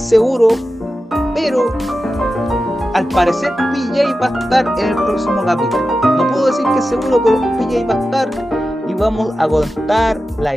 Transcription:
Already playing: A#2 F4 D5 F5
0.17 F3 A#3 D4
0.48 F2
0.80 F3 A#3 D4
1.11 G2 D#5 A#5 D#6
1.43 G3 A#3 D#4
1.57 C5 C6
1.73 G2
1.88 D5 D6
2.04 A1 A2
2.19 C5 C6
2.35 A#2 D4
2.50 A#4 A#5
2.66 F3 G#3 D4
2.81 G#4 G#5
2.97 F2
3.13 C5 C6
3.28 F3 G#3 D4 D5 D6
3.44 F5 F6
3.58 F2 G#5 F6 G#6
3.89 F3 A#3 D4
4.04 D#5 D#6
4.19 A#2
4.35 F5 F6
4.50 F3 A#3 D4
4.66 D#5 A#5 D#6
4.82 D#2 G3
4.97 D5 D6
5.12 G3 A#3 D#4
5.27 C5 C6
5.42 A#2
5.58 A#4 A#5
5.72 G3 A#3 D#4 C5 C6
5.89 A#4 A#5
6.02 C3 D#4 D#5 D#6
6.19 C5 C6
6.34 G3 C4 D#4
6.50 D5 D6
6.65 G2 C5 G5 C6
6.97 G3 C4 D#4
7.12 A#4 A#5
7.26 F2 A3 A4 A5
7.42 G4 G5
7.59 F3 C4 D#4
7.75 F4 F5
7.89 A#2 D4 G4 G5
8.21 G#3 A#3 D4
8.36 F4 F5
8.51 D#3 D#4 G4 A#4 D#5
8.83 G3 A#3 D#4
9.14 A#2
9.45 G3 A#3 D#4
9.76 D#3 G4
10.07 G3 A#3 D#4
10.38 A#2

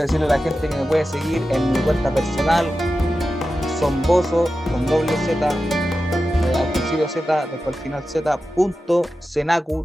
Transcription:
0.09 D#2 D#3 A#3 D#4 F#4, high bongo
0.29 A#3 D#4 F#4, high bongo
0.50 D#3 A#3 D#4 F#4, high bongo
0.71 F#2 D#4
0.91 muted steel-string acoustic guitar stroke, high bongo
1.13 A#4, high bongo
1.32 A#1 D#3 A#3 D#4 F#4, high bongo, low bongo
1.53 A#3 D#4 F#4 D5
1.73 F3 G#3 D4 F4, high bongo
1.95 G#3 D4 F4, high bongo
2.16 F3 G#3 D4 F4 G#4, high bongo
2.37 F2 D4
2.58 muted steel-string acoustic guitar stroke, high bongo
2.79 F4, high bongo
2.99 D#2 F3 G#3 D4 F4, high bongo, low bongo
3.20 G#3 D4 D#4 F4
3.41 D#3 A#3 D#4 F#4, high bongo
3.62 A#3 D#4 F#4, high bongo
3.82 D#3 A#3 D#4 F#4, high bongo
4.04 D#2 D#4
4.24 muted steel-string acoustic guitar stroke, high bongo
4.45 A#4, high bongo
4.66 A#1 D#3 A#3 D#4 F#4, high bongo, low bongo
4.87 A#3 D#4 F#4 D5
5.08 F3 G#3 D4 F4, high bongo
5.28 G#3 D4 F4, high bongo
5.49 F3 G#3 D4 F4 G#4, high bongo
5.71 F2 D4
5.91 muted steel-string acoustic guitar stroke, high bongo
6.12 F4, high bongo
6.33 D#2 F3 G#3 D4 F4
6.40 low bongo
6.54 G#3 D4 D#4 F4, low bongo
6.74 D#2 D#3 A#3 D#4 F#4 A#4 D#5, low bongo

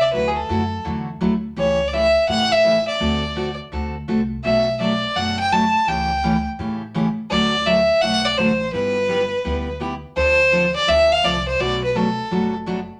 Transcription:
0.01 D5
0.13 D2 D3 F#3 A3 E4 F#4 B4
0.28 G#4
0.36 A4
0.49 F#2 D3 F#3 A3 E4 F#4
0.85 E2 D3 F#3 A3 E4 F#4
1.21 D2 D3 F#3 A3 E4 F#4
1.56 C#2 C#3 E3 A3 C#4 G4 C#5
1.88 D5
1.93 C#3 E3 A3 C#4 G4 E5
2.28 A2 C#3 E3 A3 C#4 G4 F#5
2.52 E5
2.64 C#3 E3 A3 C#4 G4
2.88 D5
3.00 D2 D3 A3 C4 F#4 A4
3.36 D3 A3 C4 F#4 A4
3.72 D2 D3 A3 C4 F#4 A4
4.08 C2 D3 A3 C4 F#4 A4
4.44 B1 B2 F#3 A3 D4 F#4 E5
4.80 B2 F#3 A3 D4 F#4 D5
5.16 F#1 B2 F#3 A3 D4 F#4 F#5
5.40 G5
5.52 B2 F#3 A3 D4 F#4 A5
5.87 C#2 C#3 E3 A3 C#4 G4 G5
6.23 C#3 E3 A3 C#4 G4
6.59 A2 C#3 E3 A3 C#4 G4
6.94 C#3 E3 A3 C#4 G4
7.31 D2 D3 F#3 A3 D4 F#4 D5
7.66 D3 F#3 A3 D4 F#4 E5
8.02 B1 D3 F#3 A3 D4 F#4 F#5
8.25 D5
8.37 A1 D3 F#3 A3 D4 F#4 C5
8.73 G1 G3 B3 E4 G4 B4
9.09 G3 B3 E4 G4
9.45 D2 G3 B3 E4 G4
9.80 G3 B3 E4 G4
10.16 D2 D3 F3 C4 D4 A4 C5
10.52 D3 F3 C4 D4 A4
10.76 D5
10.87 D2 D3 F3 C4 D4 A4 E5
11.12 F5
11.23 C2 D3 F3 C4 D4 A4 D5
11.48 C5
11.59 B1 B2 F#3 A3 D4 F#4 D5
11.84 B4
11.95 B2 F#3 A3 D4 F#4 A4
12.31 F#1 B2 F#3 A3 D4 F#4
12.66 B2 F#3 A3 D4 F#4

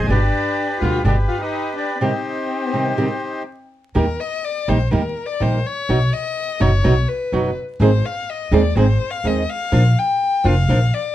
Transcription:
0.03 F#1
0.08 G1 B2 D3 G3 B3 D4 G4 B4 D5
0.80 D2 B2 D3 G3 B3 F4 G4 F5
1.04 G1 B2 D3 G3 B3 D4 G4 B4 D5
1.28 F4 F5
1.41 D#4 G4 B4 D#5
1.76 D4 D5
2.01 C3 D#3 G3 C4 D#4 G4 C5
2.73 C3 D#3 G3 C4 G4
2.97 C3 D#3 G3 C4 G4
3.95 D#2 D#3 G3 A#3 D#4 G4 A#4
4.20 D#5
4.44 D5
4.68 A#1 D#3 G3 A#3 D#4 G4 C5
4.91 D#2 D#3 G3 A#3 D#4 G4 A#4
5.26 D5
5.40 A#1 D#3 G3 A#3 D#4 G4 C5
5.66 C#5
5.89 B1 B2 F#3 B3 D#4 F#4
6.13 D#5
6.60 F#1 B2 F#3 B3 D#4 F#4 C#5
6.84 B1 B2 F#3 B3 D#4 F#4
7.08 B4
7.32 F#1 B2 F#3 B3 D#4 F#4
7.80 G#1 D#3 G#3 C4 D#4 G#4 C5
8.05 F5
8.30 D#5
8.52 D#2 D#3 G#3 C4 D#4 G#4 D5
8.76 G#1 D#3 G#3 C4 D#4 G#4 C5
9.10 F5
9.24 D#2 D#3 G#3 C4 D#4 G#4 D#5
9.49 F5
9.72 A#1 F3 A#3 D4 F4
9.98 G5
10.44 F1 F3 A#3 D4 F4 F5
10.69 A#1 F3 A#3 D4 F4
10.94 D5

